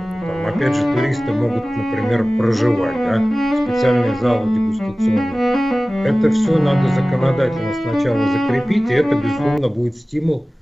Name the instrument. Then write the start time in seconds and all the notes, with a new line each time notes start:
cello
Already playing: F#3
0.22 E3
0.60 D3 D4
0.96 E4
1.14 C#4
1.30 D4
1.49 B3
1.66 C#4
2.03 B3
2.21 A3
2.59 D4
2.77 C#4
2.96 B3
3.14 A3
3.34 C#4
3.51 D4
3.69 B3
4.07 C#4
4.24 B3
4.42 A3
4.80 G3
4.99 A3
5.17 C#4
5.35 B3
5.54 C#4
5.71 B3
5.91 G3
6.09 A3
6.46 C#3 F#3
7.20 E3
7.56 E4
7.93 D4
8.11 C#4
8.49 B3
8.67 A3
8.87 B3
9.04 D4
9.24 C#4
9.41 D3